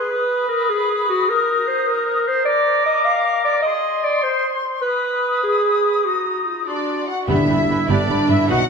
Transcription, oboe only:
0, 0, Header, 1, 2, 480
1, 0, Start_track
1, 0, Tempo, 395778
1, 124, Time_signature, 6, 3, 24, 8
1, 6364, Tempo, 405954
1, 10438, End_track
2, 0, Start_track
2, 0, Title_t, "Oboe"
2, 0, Program_c, 0, 68
2, 0, Note_on_c, 0, 68, 59
2, 126, Note_off_c, 0, 68, 0
2, 132, Note_on_c, 0, 71, 66
2, 1537, Note_off_c, 0, 71, 0
2, 1561, Note_on_c, 0, 63, 72
2, 2968, Note_off_c, 0, 63, 0
2, 3005, Note_on_c, 0, 70, 75
2, 4409, Note_off_c, 0, 70, 0
2, 4442, Note_on_c, 0, 68, 64
2, 5526, Note_off_c, 0, 68, 0
2, 5901, Note_on_c, 0, 71, 57
2, 7282, Note_off_c, 0, 71, 0
2, 7331, Note_on_c, 0, 63, 45
2, 8037, Note_on_c, 0, 62, 36
2, 8054, Note_off_c, 0, 63, 0
2, 8532, Note_off_c, 0, 62, 0
2, 8788, Note_on_c, 0, 83, 50
2, 8894, Note_off_c, 0, 83, 0
2, 9037, Note_on_c, 0, 83, 42
2, 9140, Note_off_c, 0, 83, 0
2, 9276, Note_on_c, 0, 83, 42
2, 9379, Note_off_c, 0, 83, 0
2, 9484, Note_on_c, 0, 83, 42
2, 9593, Note_off_c, 0, 83, 0
2, 9750, Note_on_c, 0, 83, 45
2, 9853, Note_off_c, 0, 83, 0
2, 9968, Note_on_c, 0, 83, 44
2, 10075, Note_off_c, 0, 83, 0
2, 10214, Note_on_c, 0, 78, 51
2, 10318, Note_off_c, 0, 78, 0
2, 10438, End_track
0, 0, End_of_file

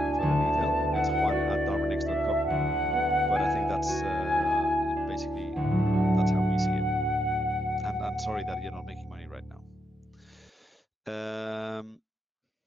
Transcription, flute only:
0, 0, Header, 1, 2, 480
1, 0, Start_track
1, 0, Tempo, 737101
1, 135, Time_signature, 6, 3, 24, 8
1, 1100, Tempo, 803213
1, 1580, Tempo, 891530
1, 2060, Tempo, 1013514
1, 2540, Tempo, 1162791
1, 3020, Tempo, 1086957
1, 5198, End_track
2, 0, Start_track
2, 0, Title_t, "Flute"
2, 0, Program_c, 0, 73
2, 0, Note_on_c, 0, 80, 48
2, 122, Note_on_c, 0, 81, 47
2, 131, Note_off_c, 0, 80, 0
2, 607, Note_on_c, 0, 78, 53
2, 616, Note_off_c, 0, 81, 0
2, 838, Note_on_c, 0, 74, 54
2, 848, Note_off_c, 0, 78, 0
2, 1321, Note_on_c, 0, 76, 47
2, 1330, Note_off_c, 0, 74, 0
2, 1558, Note_off_c, 0, 76, 0
2, 1562, Note_on_c, 0, 78, 51
2, 2047, Note_on_c, 0, 80, 47
2, 2055, Note_off_c, 0, 78, 0
2, 2275, Note_off_c, 0, 80, 0
2, 2278, Note_on_c, 0, 80, 47
2, 2765, Note_off_c, 0, 80, 0
2, 3010, Note_on_c, 0, 78, 36
2, 4374, Note_off_c, 0, 78, 0
2, 5198, End_track
0, 0, End_of_file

